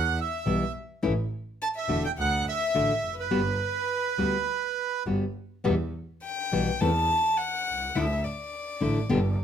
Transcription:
0.00 0.13 E2 loud
0.00 0.16 F#5 medium
0.00 0.20 F#5 medium
0.20 0.72 E5 medium
0.46 0.70 B1 medium
0.46 0.63 B2 medium
0.46 0.63 E3 medium
0.46 0.63 G3 medium
0.46 0.63 B3 medium
0.46 0.63 E4 medium
1.03 1.27 A1 medium
1.03 1.12 E3 medium
1.03 1.12 A3 medium
1.03 1.12 C#4 medium
1.03 1.12 E4 medium
1.62 1.68 A5 medium
1.62 1.69 A5 medium
1.76 2.02 E5 medium
1.76 2.03 E5 medium
1.88 2.13 E1 medium
1.88 2.05 D3 medium
1.88 2.06 A3 medium
1.88 2.06 D4 medium
1.88 2.06 F#4 medium
2.04 2.10 G5 medium
2.04 2.12 G5 medium
2.18 2.42 D2 loud
2.18 2.45 F#5 medium
2.18 2.46 F#5 medium
2.47 3.14 E5 medium
2.47 3.15 E5 medium
2.74 2.99 A1 medium
2.74 2.92 D3 medium
2.74 2.92 A3 medium
2.74 2.92 D4 medium
2.74 2.92 F#4 medium
3.04 3.31 F1 soft
3.19 5.03 B4 medium
3.31 3.56 G1 medium
3.31 3.40 G3 medium
3.31 3.40 B3 medium
3.31 3.41 F#4 medium
4.18 4.43 D2 medium
4.18 4.35 G3 medium
4.18 4.36 B3 medium
4.18 4.36 F#4 medium
5.06 5.31 G1 medium
5.06 5.24 G3 medium
5.06 5.24 B3 medium
5.06 5.24 F#4 medium
5.64 5.90 E2 medium
5.64 5.74 B2 medium
5.64 5.74 E3 medium
5.64 5.74 G3 medium
5.64 5.74 B3 medium
5.64 5.74 F#4 medium
6.23 6.81 G5 medium
6.52 6.77 B1 medium
6.52 6.69 B2 medium
6.52 6.69 E3 medium
6.52 6.69 G3 medium
6.52 6.69 B3 medium
6.52 6.70 F#4 medium
6.80 7.05 E2 loud
6.80 6.90 E3 medium
6.80 6.90 A3 medium
6.80 6.90 C4 medium
6.80 6.90 E4 medium
6.80 7.38 A5 medium
7.37 7.96 F#5 loud
7.67 7.96 C2 medium
7.95 8.20 D2 medium
7.95 8.05 D3 medium
7.95 8.05 A3 medium
7.95 8.05 D4 medium
7.95 8.05 E4 medium
7.95 8.25 E5 medium
8.24 9.39 D5 medium
8.81 9.06 A1 medium
8.81 8.98 D3 medium
8.81 8.98 A3 medium
8.81 8.98 D4 medium
8.81 8.99 E4 medium
9.09 9.34 G1 loud
9.09 9.19 B2 medium
9.09 9.19 D3 medium
9.09 9.19 G3 medium
9.09 9.19 B3 loud
9.09 9.19 G4 loud

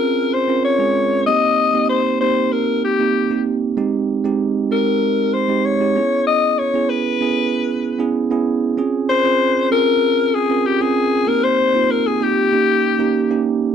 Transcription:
0.00 0.48 C4 medium
0.00 0.49 C#4 medium
0.00 0.49 F4 medium
0.00 0.80 G#4 loud
0.00 0.22 A#4 medium
0.00 0.35 A#4 loud
0.33 0.64 C5 medium
0.48 0.69 C4 medium
0.48 0.70 C#4 medium
0.48 0.70 F4 medium
0.48 0.70 A#4 medium
0.65 1.23 C#5 loud
0.79 1.10 G#3 medium
0.79 1.11 C#4 medium
0.79 1.11 F4 medium
0.79 1.11 G#4 medium
1.26 1.58 A#3 medium
1.26 1.58 C4 medium
1.26 1.58 D#4 medium
1.26 1.58 G4 medium
1.26 1.86 D#5 loud
1.74 2.05 A#3 medium
1.74 2.05 C4 medium
1.74 2.05 D#4 medium
1.74 2.05 G4 medium
1.89 2.19 C5 medium
2.21 2.72 A#3 medium
2.21 2.72 C4 medium
2.21 2.73 D#4 medium
2.21 2.73 G4 medium
2.21 2.54 C5 loud
2.53 2.84 A#4 medium
2.85 3.43 G4 medium
2.99 3.20 A#3 medium
2.99 3.20 C4 medium
2.99 3.20 D#4 medium
2.99 3.20 G4 medium
3.30 3.61 A#3 medium
3.30 3.61 C4 medium
3.30 3.62 D#4 medium
3.30 3.62 G4 medium
3.77 4.08 G#3 medium
3.77 4.08 C4 medium
3.77 4.08 D#4 medium
3.77 4.08 G4 medium
4.24 4.55 G#3 medium
4.24 4.55 C4 medium
4.24 4.55 D#4 medium
4.24 4.56 G4 medium
4.71 5.22 G#3 medium
4.71 5.22 C4 medium
4.71 5.23 D#4 medium
4.71 5.23 G4 medium
4.71 5.35 A#4 medium
5.34 5.67 C5 medium
5.48 5.69 G#3 medium
5.48 5.70 C4 medium
5.48 5.70 D#4 medium
5.48 5.70 G4 medium
5.65 6.26 C#5 loud
5.80 5.96 G#3 medium
5.80 5.96 C4 medium
5.80 5.96 D#4 medium
5.80 5.97 G4 medium
5.96 6.59 B3 medium
5.96 6.59 C#4 medium
5.96 6.59 E4 medium
5.96 6.59 G#4 medium
6.27 6.60 D#5 loud
6.58 6.91 C#5 loud
6.74 7.05 B3 medium
6.74 7.05 C#4 medium
6.74 7.05 E4 medium
6.74 7.06 G#4 medium
6.89 8.15 B4 medium
7.21 7.72 B3 medium
7.21 7.72 C#4 medium
7.21 7.73 E4 medium
7.21 7.73 G#4 medium
7.99 8.20 B3 medium
7.99 8.20 C#4 medium
7.99 8.20 E4 medium
7.99 8.20 G#4 medium
8.31 8.61 B3 medium
8.31 8.62 C#4 medium
8.31 8.62 E4 medium
8.31 8.62 G#4 loud
8.77 9.08 C4 medium
8.77 9.08 C#4 medium
8.77 9.09 F4 medium
8.77 9.09 G#4 medium
9.09 9.68 C5 loud
9.24 9.55 C4 medium
9.24 9.55 C#4 medium
9.24 9.55 F4 medium
9.24 9.55 G#4 medium
9.71 10.22 C4 medium
9.71 10.23 C#4 medium
9.71 10.23 F4 medium
9.71 10.23 G#4 medium
9.71 10.36 A#4 loud
10.35 10.68 G#4 loud
10.49 10.70 C4 medium
10.49 10.70 C#4 medium
10.49 10.70 F4 medium
10.49 10.71 A#4 medium
10.66 10.83 G4 medium
10.80 11.11 C4 medium
10.80 11.11 C#4 medium
10.80 11.12 F4 medium
10.80 11.29 G#4 loud
10.80 11.12 G#4 medium
11.27 11.58 A#3 medium
11.27 11.58 C4 medium
11.27 11.58 D#4 medium
11.27 11.58 G4 medium
11.27 11.45 A#4 loud
11.44 11.92 C5 loud
11.74 12.05 A#3 medium
11.74 12.05 C4 medium
11.74 12.05 D#4 medium
11.74 12.05 F4 medium
11.91 12.08 A#4 medium
12.07 12.25 G#4 medium
12.21 12.51 A#3 medium
12.21 12.53 C4 medium
12.21 12.52 D#4 medium
12.21 12.52 G4 medium
12.21 13.47 G4 loud
12.52 12.90 A#3 medium
12.52 12.90 C#4 medium
12.52 12.90 D#4 medium
12.52 12.90 G4 medium
12.99 13.20 A#3 medium
12.99 13.20 C#4 medium
12.99 13.20 D#4 medium
12.99 13.20 G4 loud
13.30 13.61 A#3 medium
13.30 13.61 C#4 medium
13.30 13.61 D#4 medium
13.30 13.62 G4 loud

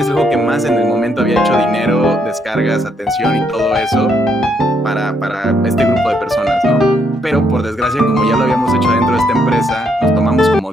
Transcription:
0.00 0.16 G4 medium
0.00 0.16 G5 medium
0.17 0.64 F4 medium
0.17 0.64 A#4 medium
0.17 0.64 D5 medium
0.17 0.64 F5 medium
0.33 1.15 A#2 medium
0.33 1.15 D4 medium
0.33 1.15 A4 soft
0.68 1.00 F4 medium
0.68 1.00 A#4 medium
0.68 1.00 D5 medium
0.68 1.00 F5 medium
1.19 1.83 F3 medium
1.19 1.84 G#3 soft
1.19 1.84 D#4 medium
1.36 1.53 C5 medium
1.36 1.53 F5 medium
1.36 1.52 G#5 medium
1.36 1.53 C6 loud
1.54 2.01 G#4 medium
1.54 1.85 D#5 medium
1.54 1.85 F5 medium
1.54 2.01 G#5 medium
1.86 2.09 E3 soft
1.86 2.10 G#3 medium
1.86 2.10 D4 medium
2.04 2.36 G#4 medium
2.04 2.36 D5 medium
2.04 2.36 E5 medium
2.04 2.36 G#5 medium
2.55 2.78 D#3 medium
2.55 2.78 G3 medium
2.55 2.78 C4 medium
3.07 3.23 F#5 medium
3.24 3.39 D#3 soft
3.24 3.39 G3 soft
3.24 3.39 C4 medium
3.24 3.40 G5 medium
3.41 3.57 A#4 medium
3.59 3.75 D#5 medium
3.71 3.73 F#5 medium
3.75 3.91 G5 loud
3.92 4.40 A2 medium
3.92 4.40 G3 soft
3.92 4.41 C4 medium
3.92 4.09 F#5 medium
4.09 4.25 E5 medium
4.27 4.43 G5 medium
4.43 4.59 G#5 loud
4.59 5.24 D3 medium
4.59 5.24 F#3 soft
4.59 5.25 C4 medium
4.59 4.70 A5 medium
5.44 5.93 G2 medium
5.44 5.93 F3 medium
5.44 5.93 A#3 medium
5.78 5.95 E5 loud
5.96 6.12 F5 loud
6.13 6.29 A4 medium
6.31 6.47 D5 medium
6.47 6.63 F5 loud
6.64 7.12 C3 medium
6.64 7.12 D#3 medium
6.64 7.12 A#3 medium
6.64 6.80 D#5 medium
6.80 6.91 G4 loud
7.31 7.54 F2 medium
7.31 7.54 D#3 medium
7.31 7.55 A3 medium
7.82 7.99 D#6 loud
7.99 8.47 A#2 medium
7.99 8.48 D3 medium
7.99 8.48 A3 medium
7.99 8.16 D6 medium
8.17 8.33 C6 loud
8.34 8.50 A#5 loud
8.50 8.67 A5 medium
8.67 9.15 G2 medium
8.67 9.16 F3 soft
8.67 9.16 B3 medium
8.67 8.84 B5 medium
8.85 9.01 C6 loud
9.02 9.18 A5 medium
9.14 9.17 A#5 medium
9.19 9.35 B5 loud
9.35 9.57 C3 medium
9.35 9.58 D#3 medium
9.35 9.58 A#3 medium
9.35 9.52 A#5 medium
9.52 9.68 A5 loud
9.69 9.86 G5 medium
9.86 10.02 F5 medium
10.02 10.59 F2 medium
10.02 10.59 D#3 medium
10.02 10.59 A3 medium
10.02 10.50 D#5 medium
10.39 10.56 A4 loud
10.54 10.59 G4 loud

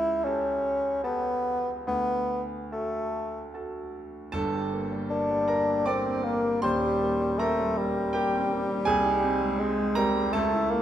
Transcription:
0.00 0.22 C#2 medium
0.00 0.26 E4 medium
0.24 1.03 C#4 medium
0.24 1.00 G4 soft
0.24 1.01 A4 soft
0.24 1.01 A5 soft
1.03 1.70 B3 medium
1.03 1.83 G4 soft
1.03 1.84 A4 soft
1.03 1.84 A5 soft
1.87 2.69 D2 medium
1.87 2.42 B3 medium
2.72 3.49 A3 medium
2.72 3.49 F#4 soft
2.72 3.49 A4 soft
2.72 3.50 A5 soft
3.54 4.31 F#4 soft
3.54 4.31 A4 soft
3.54 4.31 A5 soft
4.32 6.59 G1 medium
4.32 6.59 G2 medium
4.32 5.45 A4 medium
4.32 5.49 A5 loud
4.54 4.85 G4 soft
4.73 5.04 A#3 soft
4.92 5.23 G3 soft
5.10 5.42 A#3 soft
5.10 5.88 D4 medium
5.31 5.61 G3 soft
5.48 5.80 A#3 soft
5.48 5.84 A#4 medium
5.48 5.87 A#5 medium
5.69 5.99 G4 soft
5.86 6.18 A#3 soft
5.86 6.25 C4 medium
5.86 6.59 D5 medium
5.86 6.63 D6 medium
6.06 6.25 C4 soft
6.24 6.62 A#3 medium
6.24 6.56 A#3 soft
6.44 6.64 G3 soft
6.62 8.83 D#1 medium
6.62 8.84 D#2 medium
6.62 7.40 G3 medium
6.62 7.36 C5 medium
6.62 7.39 C6 loud
6.83 7.14 G4 soft
7.02 7.33 A#3 soft
7.21 7.52 G3 soft
7.39 7.79 A3 medium
7.39 7.71 A#3 soft
7.39 8.11 A#4 medium
7.39 8.15 A#5 medium
7.59 7.89 G3 soft
7.77 9.60 G3 medium
7.77 8.08 A#3 medium
7.96 8.13 G4 soft
8.13 8.44 A#3 medium
8.13 8.83 G4 medium
8.13 8.87 G5 medium
8.33 8.52 C4 soft
8.51 8.80 A#3 medium
8.69 8.87 G3 soft
8.85 10.30 C2 medium
8.85 9.92 G#4 medium
8.85 9.96 G#5 loud
9.05 9.34 D#4 soft
9.24 9.53 C4 medium
9.42 9.71 G#3 soft
9.59 9.98 G#3 medium
9.59 9.89 C4 medium
9.79 10.08 G#3 soft
9.95 10.34 G3 medium
9.95 10.27 C4 medium
9.95 10.31 A#4 medium
9.95 10.33 A#5 loud
10.16 10.34 G#3 medium
10.33 10.81 C#2 medium
10.33 10.71 A3 medium
10.33 10.81 A4 medium
10.33 10.81 A5 loud
10.53 10.81 E4 medium
10.70 10.81 A#3 medium

